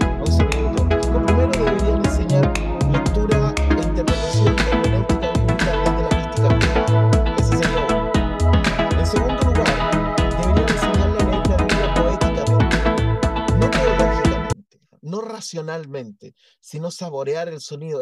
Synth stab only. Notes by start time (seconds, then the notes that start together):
0.01 G#3 B3 E4 G#4
0.39 G#3 B3 E4 G#4
0.90 G#3 B3 E4 G#4
1.28 G#3 B3 E4 G#4
1.67 G#3 B3 E4 G#4
2.04 G#3 C#4 D#4 F4
2.43 G#3 C#4 D#4 F4
2.94 G#3 C#4 D#4 F4
3.31 G#3 C#4 D#4 G#4
3.70 G#3 C#4 D#4 F4
4.08 E3 A3 B3 E4
4.47 E3 A3 B3 E4
4.72 E3 A3 B3 E4
5.09 E3 A3 B3 E4
5.48 E3 A3 B3 E4
5.86 E3 A3 B3 E4
6.11 E3 A3 B3 E4
6.50 E3 A3 B3 E4
6.75 E3 A3 B3 C#4
7.13 E3 A3 B3 E4
7.52 E3 A3 B3 E4
7.89 E3 A3 B3 E4
8.14 E3 G#3 B3 D#4
8.53 E3 G#3 B3 C#4
8.79 E3 G#3 B3 E4
9.16 E3 G#3 B3 D#4
9.55 E3 G#3 B3 D#4
9.92 E3 G#3 B3 D#4
10.18 E3 G#3 B3 E4
10.57 E3 G#3 B3 D#4
10.82 E3 G#3 B3 D#4
11.19 E3 G#3 B3 D#4
11.58 E3 G#3 B3 D#4
11.96 E3 G#3 B3 D#4
12.21 E3 A3 B3 E4
12.60 E3 A3 B3 F#4
12.86 E3 A3 B3 E4
13.23 E3 A3 B3 E4
13.62 E3 A3 B3 E4
13.99 E3 A3 B3 E4
14.25 E3 A3 B3 E4